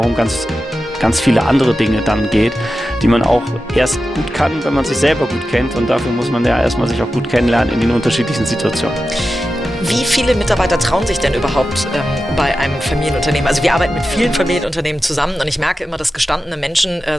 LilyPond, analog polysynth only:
\new Staff \with { instrumentName = "Analog polysynth" } { \time 4/4 \key ees \mixolydian \tempo 4 = 131 <ees' g' bes'>4~ <ees' g' bes'>16 r4 r16 <ees' g' bes'>4 r8 | <des' f' bes'>4~ <des' f' bes'>16 r4 r16 <des' f' bes'>4 r8 | <aes f' g'>4~ <aes f' g'>16 r4 r16 <aes f' g'>4 r8 | <aes des' f'>4~ <aes des' f'>16 r4 r16 <aes des' f'>4 r8 |
<bes ees' g'>4~ <bes ees' g'>16 r4. r16 <bes ees' g'>8 r8 | <bes des' f'>4~ <bes des' f'>16 r4. r16 <bes des' f'>8 r8 | <aes f' g'>4~ <aes f' g'>16 r4. r16 <aes f' g'>8 r8 | <des' f' aes'>4~ <des' f' aes'>16 r4. r16 <des' f' aes'>8 r8 | }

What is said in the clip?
auch um ganz ganz viele andere Dinge dann geht, die man auch erst gut kann, wenn man sich selber gut kennt. Und dafür muss man ja erstmal sich auch gut kennenlernen in den unterschiedlichen Situationen. Wie viele Mitarbeiter trauen sich denn überhaupt ähm, bei einem Familienunternehmen? Also wir arbeiten mit vielen Familienunternehmen zusammen und ich merke immer, dass gestandene Menschen äh,